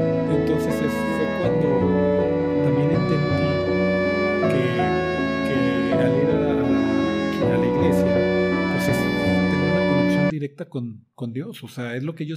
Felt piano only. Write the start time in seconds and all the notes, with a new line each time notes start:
Already playing: A1 E2 E4 A4 B4 E5 F#5
0.30 E2
0.67 E4 A4 B4
1.07 E4
1.43 B1 D5
1.80 F#2
2.18 D4 F#4 B4
2.55 D4
2.93 B1
3.29 F#2
3.66 D4 F#4 B4
4.05 D4
4.42 A1 E5
4.79 E2 F#5
5.18 C#4 F#4 C#5
5.55 C#4
5.92 A1 E5
6.30 E2
6.69 C#4 F#4 C#5
7.06 C#4
7.41 B1 D5
7.79 F#2
8.15 D4 F#4 B4
8.51 D4
8.88 B1
9.24 F#2
9.61 D4 F#4 B4
9.98 D4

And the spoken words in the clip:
Entonces fue cuando también entendí que, que al ir a, a, la iglesia, pues es tener una conexión directa con, con Dios, o sea, es lo que yo